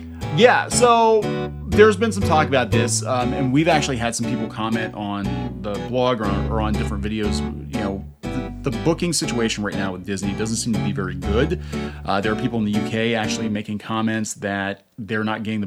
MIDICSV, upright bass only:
0, 0, Header, 1, 2, 480
1, 0, Start_track
1, 0, Key_signature, 2, "major"
1, 0, Tempo, 500835
1, 1164, Time_signature, 4, 2, 24, 8
1, 13003, End_track
2, 0, Start_track
2, 0, Title_t, "Upright bass"
2, 0, Program_c, 0, 32
2, 0, Note_on_c, 0, 40, 95
2, 190, Note_off_c, 0, 40, 0
2, 206, Note_on_c, 0, 45, 81
2, 671, Note_off_c, 0, 45, 0
2, 686, Note_on_c, 0, 40, 85
2, 1151, Note_off_c, 0, 40, 0
2, 1165, Note_on_c, 0, 38, 84
2, 1631, Note_off_c, 0, 38, 0
2, 1647, Note_on_c, 0, 43, 99
2, 2112, Note_off_c, 0, 43, 0
2, 2122, Note_on_c, 0, 42, 90
2, 2590, Note_off_c, 0, 42, 0
2, 2598, Note_on_c, 0, 45, 84
2, 3068, Note_off_c, 0, 45, 0
2, 3083, Note_on_c, 0, 38, 75
2, 3854, Note_off_c, 0, 38, 0
2, 4037, Note_on_c, 0, 35, 77
2, 4812, Note_off_c, 0, 35, 0
2, 5011, Note_on_c, 0, 35, 76
2, 5781, Note_off_c, 0, 35, 0
2, 5975, Note_on_c, 0, 37, 85
2, 6744, Note_off_c, 0, 37, 0
2, 6944, Note_on_c, 0, 38, 74
2, 7709, Note_off_c, 0, 38, 0
2, 7904, Note_on_c, 0, 31, 80
2, 8668, Note_off_c, 0, 31, 0
2, 8858, Note_on_c, 0, 33, 75
2, 9241, Note_off_c, 0, 33, 0
2, 9340, Note_on_c, 0, 33, 74
2, 9745, Note_off_c, 0, 33, 0
2, 9813, Note_on_c, 0, 35, 73
2, 10221, Note_off_c, 0, 35, 0
2, 10285, Note_on_c, 0, 37, 69
2, 10696, Note_off_c, 0, 37, 0
2, 10772, Note_on_c, 0, 38, 79
2, 11538, Note_off_c, 0, 38, 0
2, 11738, Note_on_c, 0, 35, 74
2, 12501, Note_off_c, 0, 35, 0
2, 12688, Note_on_c, 0, 31, 78
2, 13003, Note_off_c, 0, 31, 0
2, 13003, End_track
0, 0, End_of_file